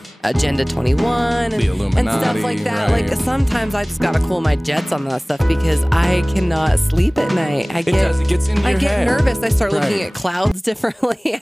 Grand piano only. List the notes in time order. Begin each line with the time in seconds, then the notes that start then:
0.34 E3 B3 D#4 G#4
0.97 E3 B3 D#4 G#4
2.11 E3 B3 D#4 G#4
2.87 E3 B3 D#4 G#4
4.00 E3 B3 D#4 G#4
5.39 C#3 G#3 E4 B4
6.02 C#3 G#3 E4 B4
7.16 C#3 G#3 E4 B4
7.92 C#3 G#3 E4 B4
9.06 C#3 G#3 E4 B4
10.45 E3 B3 D#4 G#4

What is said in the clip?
Agenda Twenty One, and and stuff like that. right. Like sometimes I just gotta cool my jets on that stuff because I cannot sleep at night. I get does. It gets into I get head. nervous. I start looking Right. at clouds differently.